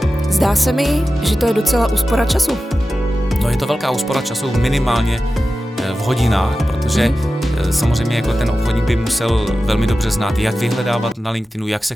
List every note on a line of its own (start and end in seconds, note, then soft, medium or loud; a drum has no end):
0.00 0.70 D2 loud
0.00 0.44 D3 loud
0.00 1.75 D3 medium
0.00 0.11 A#3 medium
0.00 0.11 D4 medium
0.00 0.45 D4 medium
0.00 0.45 E4 loud
0.00 1.76 E4 medium
0.00 0.45 F#4 loud
0.00 0.22 A#4 medium
0.00 0.11 C5 medium
0.00 1.65 C#5 medium
0.00 0.45 C#5 loud
0.00 1.65 F#5 medium
0.00 1.65 E6 medium
0.00 kick loud
0.00 closed hi-hat medium
0.24 closed hi-hat medium
0.43 1.25 C#4 medium
0.43 kick medium
0.65 1.07 D3 medium
0.65 1.08 D4 medium
0.65 1.08 E4 medium
0.65 1.08 F#4 medium
0.65 1.08 E5 medium
0.65 closed hi-hat medium
0.84 1.18 B1 loud
0.84 1.66 F#3 medium
0.84 snare loud
0.84 closed hi-hat medium
1.07 closed hi-hat medium
1.25 1.44 C#2 loud
1.25 1.66 D3 medium
1.25 1.48 B3 medium
1.25 1.66 D4 medium
1.25 1.65 E4 medium
1.25 1.67 F#4 medium
1.25 1.67 A4 loud
1.25 kick medium
1.25 closed hi-hat medium
1.48 1.75 C#4 medium
1.48 closed hi-hat medium
1.66 2.34 A1 loud
1.66 2.66 A3 medium
1.66 2.90 A3 medium
1.66 2.66 E4 medium
1.66 2.67 G#4 medium
1.66 2.67 B4 medium
1.66 2.67 C#5 loud
1.66 closed hi-hat medium
1.89 closed hi-hat medium
2.08 2.99 B4 medium
2.08 closed hi-hat medium
2.30 kick loud
2.49 2.58 A1 medium
2.49 2.99 C#4 medium
2.49 snare loud
2.49 closed hi-hat medium
2.71 2.87 A1 medium
2.71 kick loud
2.71 closed hi-hat medium
2.89 3.58 G1 loud
2.89 3.72 G3 loud
2.89 3.30 G3 medium
2.89 3.72 D4 medium
2.89 3.72 F#4 medium
2.89 4.93 A4 medium
2.89 3.72 A4 medium
2.89 3.72 B4 loud
2.89 4.93 F#5 medium
2.89 4.93 B5 loud
2.89 closed hi-hat medium
3.31 4.95 G3 medium
3.31 5.36 A4 medium
3.31 kick loud
3.31 closed hi-hat medium
3.53 closed hi-hat soft
3.72 4.53 F#4 medium
3.93 4.36 G3 medium
3.93 4.36 D4 medium
3.93 4.37 F#4 medium
3.93 4.37 A4 medium
3.93 4.37 C#5 medium
3.93 closed hi-hat medium
4.13 5.04 B3 medium
4.13 snare loud
4.13 closed hi-hat medium
4.36 closed hi-hat medium
4.54 4.88 F#1 loud
4.54 4.95 G3 medium
4.54 4.95 D4 medium
4.54 5.04 F#4 medium
4.54 4.95 F#4 medium
4.54 4.96 A4 medium
4.54 4.96 B4 loud
4.54 kick medium
4.54 closed hi-hat medium
4.77 closed hi-hat medium
4.95 5.14 A#1 loud
4.95 6.69 A#3 medium
4.95 6.58 C5 medium
4.95 6.58 A5 medium
4.95 6.58 D6 medium
4.95 closed hi-hat medium
5.18 5.52 F1 medium
5.18 closed hi-hat medium
5.36 5.94 A#2 medium
5.36 5.94 A#3 medium
5.36 5.94 D4 medium
5.36 5.78 A4 medium
5.36 6.69 C5 medium
5.36 5.78 C5 medium
5.36 kick medium
5.36 closed hi-hat medium
5.77 6.69 D4 medium
5.77 5.99 G4 medium
5.77 5.99 E5 medium
5.77 snare loud
5.77 closed hi-hat medium
6.00 6.18 A4 medium
6.00 6.18 F5 medium
6.00 closed hi-hat medium
6.19 6.53 C#2 medium
6.19 6.60 A4 medium
6.19 6.40 A#4 medium
6.19 6.40 G5 medium
6.19 open hi-hat medium
6.41 6.80 C5 medium
6.41 6.80 A5 medium
6.59 7.27 D2 loud
6.59 7.02 D3 loud
6.59 8.33 D3 medium
6.59 7.02 D4 loud
6.59 7.02 E4 loud
6.59 8.33 E4 medium
6.59 7.03 F#4 loud
6.59 8.22 C#5 medium
6.59 7.03 C#5 loud
6.59 8.22 F#5 medium
6.59 8.22 E6 medium
6.59 kick loud
6.59 closed hi-hat medium
6.82 closed hi-hat soft
7.01 7.82 C#4 medium
7.01 kick medium
7.22 7.65 D3 medium
7.22 7.65 D4 medium
7.22 7.65 E4 medium
7.22 7.66 F#4 medium
7.22 7.66 B4 loud
7.22 closed hi-hat soft
7.42 7.76 B1 medium
7.42 8.24 F#3 medium
7.42 snare loud
7.42 closed hi-hat medium
7.64 closed hi-hat medium
7.82 8.01 C#2 medium
7.82 8.24 D3 medium
7.82 8.33 C#4 medium
7.82 8.24 D4 medium
7.82 8.23 E4 medium
7.82 8.24 F#4 medium
7.82 8.24 C#5 loud
7.82 kick medium
7.82 closed hi-hat medium
8.05 closed hi-hat medium
8.23 8.92 A1 loud
8.23 9.24 A3 medium
8.23 9.91 A3 medium
8.23 9.24 E4 medium
8.23 9.24 G#4 medium
8.23 9.24 B4 medium
8.23 9.25 C#5 loud
8.23 closed hi-hat medium
8.46 closed hi-hat medium
8.65 9.56 B4 medium
8.65 closed hi-hat medium
8.88 kick loud
9.06 9.15 A1 medium
9.06 9.56 C#4 medium
9.06 snare loud
9.06 closed hi-hat medium
9.28 9.44 A1 medium
9.28 kick loud
9.28 closed hi-hat medium
9.47 10.15 G1 loud
9.47 10.29 G3 loud
9.47 9.87 G3 medium
9.47 10.29 D4 medium
9.47 10.30 F#4 medium
9.47 11.12 A4 medium
9.47 10.30 A4 medium
9.47 10.30 B4 loud
9.47 11.12 F#5 medium
9.47 11.12 B5 medium
9.47 closed hi-hat medium
9.88 11.12 G3 medium
9.88 11.12 A4 medium
9.88 kick loud
9.88 closed hi-hat medium
10.11 closed hi-hat medium
10.29 11.11 F#4 medium
10.29 kick medium
10.51 10.94 G3 medium
10.51 10.94 D4 medium
10.51 10.94 F#4 medium
10.51 10.94 A4 medium
10.51 10.94 B4 medium
10.51 closed hi-hat soft
10.71 11.12 B3 medium
10.71 snare loud
10.71 closed hi-hat medium
10.93 closed hi-hat medium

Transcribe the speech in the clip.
Zdá se mi, že to je docela úspora času. No je to velká úspora času minimálně eh, v hodinách, protože mm-hmm. Samozřejmě jako ten obchodník by musel velmi dobře znát, jak vyhledávat na LinkedInu, jak se